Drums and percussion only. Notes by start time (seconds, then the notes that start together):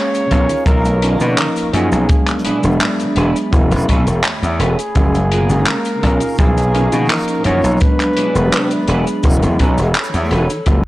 0.14 closed hi-hat, cabasa
0.31 kick, closed hi-hat
0.49 closed hi-hat, cabasa
0.66 kick, closed hi-hat, cabasa
0.85 closed hi-hat, cabasa
1.02 closed hi-hat
1.20 closed hi-hat, cabasa
1.38 clap, closed hi-hat, cabasa
1.56 closed hi-hat, cabasa
1.73 closed hi-hat
1.92 closed hi-hat, cabasa
2.09 kick, closed hi-hat, cabasa
2.27 clap, closed hi-hat, cabasa
2.45 closed hi-hat
2.64 closed hi-hat, cabasa
2.81 clap, closed hi-hat, cabasa
3.00 closed hi-hat, cabasa
3.16 closed hi-hat
3.36 closed hi-hat, cabasa
3.53 kick, closed hi-hat, cabasa
3.71 closed hi-hat, cabasa
3.89 kick, closed hi-hat
4.07 closed hi-hat, cabasa
4.24 clap, closed hi-hat, cabasa
4.43 closed hi-hat, cabasa
4.60 closed hi-hat
4.79 closed hi-hat, cabasa
4.95 kick, closed hi-hat, cabasa
5.15 closed hi-hat, cabasa
5.32 closed hi-hat
5.50 closed hi-hat, cabasa
5.66 clap, closed hi-hat, cabasa
5.85 closed hi-hat, cabasa
6.03 kick, closed hi-hat
6.20 closed hi-hat, cabasa
6.38 kick, closed hi-hat, cabasa
6.57 closed hi-hat, cabasa
6.75 closed hi-hat
6.92 closed hi-hat, cabasa
7.10 clap, closed hi-hat, cabasa
7.28 closed hi-hat, cabasa
7.44 closed hi-hat
7.64 closed hi-hat, cabasa
7.80 kick, closed hi-hat, cabasa
8.00 clap, closed hi-hat, cabasa
8.17 closed hi-hat
8.36 closed hi-hat, cabasa
8.52 clap, closed hi-hat, cabasa
8.71 closed hi-hat, cabasa
8.88 closed hi-hat
9.07 closed hi-hat, cabasa
9.23 kick, closed hi-hat, cabasa
9.43 closed hi-hat, cabasa
9.59 kick, closed hi-hat
9.78 closed hi-hat, cabasa
9.95 clap, closed hi-hat, cabasa
10.14 closed hi-hat, cabasa
10.31 closed hi-hat
10.50 closed hi-hat, cabasa
10.66 kick, closed hi-hat, cabasa